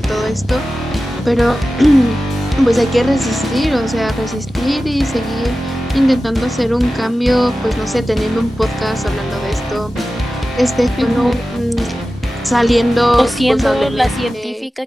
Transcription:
<<
  \new Staff \with { instrumentName = "Overdriven electric guitar" } { \clef bass \time 4/4 \key f \major \tempo 4 = 133 <c, g, c>8 <c, g,>8 <ees, bes, ees>4 <fis, des fis>8 <c, g,>8 <g, d g>8 <f, c f>8 | <g, d g>4. <f, c f>4. <c, g, c>4 | <c, g, c>4 <g, d g>8 <c, g,>8 <f, c f>8 <c, g,>8 <c, g, c>4 | <f, c f>4 <c, g, c>8 <c, g,>8 <ees, bes, ees>8 <c, g,>8 <c, g, c>8 r8 |
<c, g, c>4 <g, d g>8 <c, g,>8 <f, c f>8 <c, g,>8 <c, g, c>4 | <f, c f>4 <c, g, c>8 <c, g,>8 <bes, f bes>8 <c, g, c>8 <f, c f>4 | <c, g, c>4 <g, d g>8 <c, g,>8 <f, c f>8 <c, g,>8 <c, g, c>4 | <f, c f>4 <c, g, c>8 <c, g,>8 <ees, bes, ees>8 <c, g,>8 <c, g, c>8 r8 | }
  \new Staff \with { instrumentName = "Fingered electric bass" } { \clef bass \time 4/4 \key f \major c,,8 c,,8 ees,,4 fis,,8 c,,8 g,,8 f,,8 | g,,4. f,,4. c,,4 | c,,4 g,,8 c,,8 f,,8 c,,8 c,,4 | f,,4 c,,8 c,,8 ees,,8 c,,8 c,,8 r8 |
c,,4 g,,8 c,,8 f,,8 c,,8 c,,4 | f,,4 c,,8 c,,8 bes,,8 c,,8 f,,4 | c,,4 g,,8 c,,8 f,,8 c,,8 c,,4 | f,,4 c,,8 c,,8 ees,,8 c,,8 c,,8 r8 | }
  \new DrumStaff \with { instrumentName = "Drums" } \drummode { \time 4/4 <hho bd>4 <hho bd>4 <hho bd sn>4 <hho bd>8 bd8 | <hho bd>4 hho8 bd8 <hho sn>4 sn16 sn16 sn16 sn16 | <hho bd>8 hho8 <hho bd>8 hho8 <hho bd sn>8 hho16 sn16 <hho bd>8 hho8 | <hho bd>8 hho8 <hho bd>8 hho8 <hho bd sn>8 hho8 <hho bd>8 hho8 |
<hho bd>8 hho8 <hho bd>8 hho8 <hho bd sn>8 hho8 <hho bd>8 hho8 | <hho bd>8 hho8 <hho bd>8 hho8 <hho sn>8 <hho bd>16 sn16 <hho bd>8 hho8 | <hho bd>8 hho8 <hho bd>8 hho8 <hho bd sn>8 hho8 <hho bd>8 hho8 | <hho bd>8 hho8 <hho bd>8 hho8 <hho bd sn>8 hho8 <hho bd>8 hho8 | }
>>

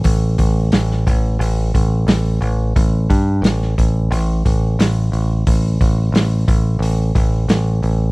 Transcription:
<<
  \new Staff \with { instrumentName = "Picked electric bass" } { \clef bass \time 4/4 \key g \major \tempo 4 = 89 a,,8 a,,8 a,,8 a,,8 a,,8 a,,8 a,,8 a,,8 | a,,8 g,8 a,,8 a,,8 a,,8 a,,8 a,,8 a,,8 | a,,8 a,,8 a,,8 a,,8 a,,8 a,,8 a,,8 a,,8 | }
  \new DrumStaff \with { instrumentName = "Drums" } \drummode { \time 4/4 <hho bd>8 <hho bd>8 <hho sn>16 sn16 <hho bd>8 hho8 <hho bd>8 <hho sn>8 hho8 | <hho bd>8 <hho bd>8 <hho sn>16 sn16 <hho bd>8 hho8 <hho bd>8 <hho sn>8 hho8 | <hho bd>8 <hho bd>8 <hho sn>8 <hho bd>8 hho8 <hho bd>8 <hho sn>8 hho8 | }
>>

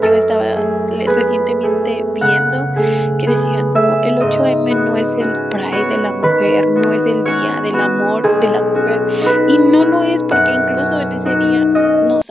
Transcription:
\new Staff \with { instrumentName = "Harp" } { \time 4/4 \key fis \dorian \tempo 4 = 60 << { a'4 b'4 fis''4. e''8 | dis''4. cis''8 b'4 cis''4 | gis'4 b'4 fis''4. dis''8 | } \\ { <fis, a cis' b'>8 <a gis'>8 <b gis'>8 <a gis'>8 cis8 <a gis'>8 <b gis'>8 <a gis'>8 | gis,8 <b fis'>8 <cis' fis'>8 <b fis'>8 dis8 <b fis'>8 <cis' fis'>8 <b fis'>8 | b,,8 <cis' fis'>8 <dis' fis'>8 <cis' fis'>8 fis,8 <cis' fis'>8 <dis' fis'>8 <cis' fis'>8 | } >> }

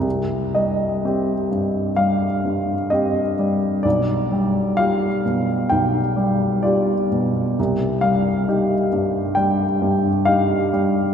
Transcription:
<<
  \new Staff \with { instrumentName = "Grand piano" } { \time 4/4 \key c \minor \tempo 4 = 64 r8 ees''4. f''4 ees''4 | d''4 f''4 g''4 d''4 | r8 f''4. g''4 f''4 | }
  \new Staff \with { instrumentName = "Grand piano" } { \clef bass \time 4/4 \key c \minor c,8 g8 <c' g'>8 g,8 g8 g,8 <c' g'>8 g8 | b,,8 g8 <f' g'>8 b,8 b,,8 g8 <f' g'>8 b,8 | c,8 g8 <ees' g'>8 g,8 g8 g,8 <ees' g'>8 g8 | }
>>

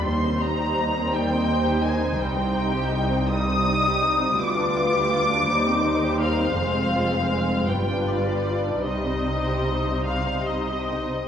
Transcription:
<<
  \new Staff \with { instrumentName = "Violin section" } { \time 6/8 \key c \minor \tempo 4. = 55 c'''8 bes''4 g''4 aes''8 | g''4. ees'''4. | d'''2~ d'''8 f''8~ | f''4. g''8 d''4 |
ees''4. f''8 ees''4 | }
  \new Staff \with { instrumentName = "Violin section" } { \time 6/8 \key c \minor << { c''2.~ | c''2. | b'4. c''4.~ | c''4. b'4. |
c''2~ c''8 r8 | } \\ { g16 c'16 ees'16 g'16 ees'16 c'16 g16 c'16 ees'16 g'16 ees'16 c'16 | g16 c'16 ees'16 g'16 ees'16 c'16 g16 c'16 ees'16 g'16 ees'16 c'16 | b16 d'16 f'16 g'16 f'16 d'16 g16 c'16 ees'16 g'16 ees'16 c'16 | aes16 c'16 f'16 c'16 aes16 c'16 b16 d'16 f'16 g'16 f'16 d'16 |
g16 c'16 ees'16 g'16 ees'16 c'16 g16 c'16 ees'16 g'16 ees'16 c'16 | } >> }
  \new Staff \with { instrumentName = "Viola section" } { \time 6/8 \key c \minor << { ees'2.~ | ees'2. | f'4. ees'4. | c'4. f'4. |
ees'2~ ees'8 r8 | } \\ { g2. | g2.~ | g2. | aes4. g4.~ |
g2~ g8. r16 | } >> }
  \new Staff \with { instrumentName = "Cello section" } { \clef bass \time 6/8 \key c \minor ees,2. | c,2. | d,4. ees,4. | f,4. g,4. |
c2~ c8 r8 | }
  \new Staff \with { instrumentName = "Double bass section" } { \clef bass \time 6/8 \key c \minor ees,2. | c,2. | d,4. ees,4. | f,,4. g,,4. |
c,2~ c,8 r8 | }
>>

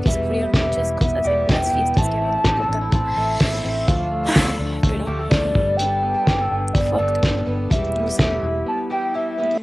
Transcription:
<<
  \new Staff \with { instrumentName = "Soft synth lead" } { \time 4/4 \key e \phrygian \tempo 4 = 125 e''4 e''4 e''8 d''8 g''4 | a''2 a''4 r8 e''8 | f''4. r4. d''4 | g''2 d''4. r8 |
e''4 e''4 a''8 g''8 e''4 | }
  \new Staff \with { instrumentName = "Clean electric guitar" } { \time 4/4 \key e \phrygian g8 b8 g'8 e'8 b8 g'8 e'8 b8 | e8 c'8 g'16 a'16 d'16 e'16 c'8 a'8 d'16 e'16 c'8 | f8 a8 a'8 d'8 a8 g'16 a'16 d'8 g8 | g8 b8 g'16 a'16 d'8 b8 a'8 d'8 b8 |
g8 b8 g'8 e'8 b8 g'8 e'8 b8 | }
  \new Staff \with { instrumentName = "Twelve-string acoustic guitar" } { \time 4/4 \key e \phrygian <e, b, e g b e'>8. <e g b e'>4.~ <e g b e'>16 <e g b e'>8 <e g b e'>8 <e g b e'>8 | <a, e a c' e'>8. <a c' e'>4.~ <a c' e'>16 <e a c' e'>8 <e a c' e'>8 <e a c' e'>8 | <d a d' f'>8. <a d' f'>4.~ <a d' f'>16 <d a d' f'>8 <d a d' f'>8 <g b d' a'>8 | <g b d' a'>8. <b d' a'>4.~ <b d' a'>16 <g b d' a'>8 <g b d' a'>8 <g b d' a'>8 |
<e, b, e g e' g'>8. <e g e' g'>4.~ <e g e' g'>16 <e g e' g'>8 <e g e' g'>8 <e g e' g'>8 | }
  \new Staff \with { instrumentName = "Fingered electric bass" } { \clef bass \time 4/4 \key e \phrygian e,,4 e,,8 e,,8 e,,8 e,,8 e,,8 e,,8 | a,,4 a,,8 a,,8 a,,8 a,,8 a,,8 a,,8 | d,4 d,8 d,8 d,8 d,8 d,8 g,,8~ | g,,4 g,,8 g,,8 g,,8 g,,8 g,,8 g,,8 |
e,,4 e,,8 e,,8 r2 | }
  \new DrumStaff \with { instrumentName = "Drums" } \drummode { \time 4/4 <hh bd>4 <hh bd sn>4 <hh bd>4 <hh bd sn>4 | <hh bd>4 <hh bd sn>4 <hh bd>4 <hh bd sn>4 | <hh bd>4 <hh bd sn>4 <hh bd>4 <hh bd sn>8 bd8 | hh4 <hh bd sn>4 <hh bd>4 <hh bd sn>4 |
<hh bd>4 <hh bd sn>4 r4 r4 | }
>>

